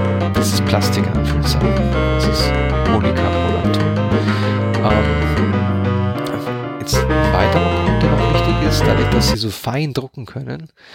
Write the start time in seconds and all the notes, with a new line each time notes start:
Already playing: G2 A#2 C3 C4 C5
0.05 high bongo, high conga
0.20 D#3 F3 D#4 G4, high bongo, high conga, high timbale
0.35 G2 D#3, high bongo, low bongo, high conga, high timbale, low timbale
0.52 B2 D3 B3 B4
0.67 D3 D4 F4, high bongo, high conga, high timbale
0.82 B2 B3 B4, high bongo, high conga, high timbale
0.98 high bongo, high conga, low timbale
1.14 D2 D3 D4 F4, high bongo, high conga
1.30 high bongo, high conga, low conga, high timbale
1.44 B2 B3 B4, high bongo, high conga, high timbale
1.61 C2 D3 G3 D4 F4, high bongo, low bongo, high conga, low timbale
1.77 F3, high conga, high timbale
1.92 C3 D#3 C4 C5, high bongo, high conga, high timbale
2.07 high bongo
2.23 D#3 D#4 G4, high bongo, high conga, high timbale, low timbale, claves
2.39 C2 C3 D3 C4 C5, high bongo, high conga, high timbale
2.55 high bongo, high conga
2.70 D#3 D#4 G4, high bongo, high conga, high timbale
2.85 F2 A#3, high bongo, low bongo, high conga, high timbale, low timbale, claves
3.02 C3 G3 C4 C5
3.17 D#3 F3 D#4 F4, high bongo, high conga, high timbale, claves
3.33 C3 C4 C5, high bongo, high conga, high timbale
3.49 high bongo, high conga, low timbale
3.64 G#2 D#3 D#4 F4, high bongo, high conga
3.80 high bongo, high conga, low conga, high timbale, claves
3.96 C3 F3 C4 C5, high bongo, high conga, high timbale
4.11 G#2 D#3 D#4 F4, high bongo, low bongo, high conga, low timbale
4.27 C3, high conga, high timbale, claves
4.42 C3 C4 C5, high bongo, high conga, high timbale
4.58 A#2, high bongo, high conga
4.74 D#3 D#4 G4, high bongo, high conga, high timbale, low timbale, claves
4.89 D#2 C3 D3 C4 C5, high bongo, high conga, high timbale
5.05 high bongo, high conga
5.21 D#3 D#4 G4, high bongo, high conga, high timbale
5.36 G2 C3, high bongo, low bongo, high conga, high timbale, low timbale, claves
5.52 B2 B3 B4
5.67 D3 D4 F4
5.84 B2 B3 B4
6.15 D3 D4 F4
6.46 B2 B3 B4
6.63 D3 D4 F4
6.92 C2 C3 C4 C5, cowbell, high conga, low agogo
7.08 D#3 D#4 G4, high conga
7.24 cowbell, high conga, low timbale, low agogo, claves
7.39 F2 C3 G3 C4 C5, cowbell, high conga, low agogo
7.55 F3 F4 G#4, cowbell, high conga
7.71 F3 F4 G#4, high conga, low agogo
7.86 A#1 D#3, cowbell, high conga, low timbale, low agogo, claves
8.02 C3 D#3 G3 C4 C5, cowbell, high conga
8.18 F3, cowbell, high conga, low agogo, claves
8.34 C3 F3 C4 C5, high conga, low agogo
8.49 F3, cowbell, high conga, low timbale
8.64 G1 D3 D#3 D4 F4, high conga
8.80 B2 D3 B3 B4, cowbell, high conga, low conga, low agogo, claves
8.97 B2 B3 B4, high conga
9.11 C2 D3, cowbell, high conga, low timbale, low agogo
9.27 C3 C4 C5, cowbell, high conga, low agogo, claves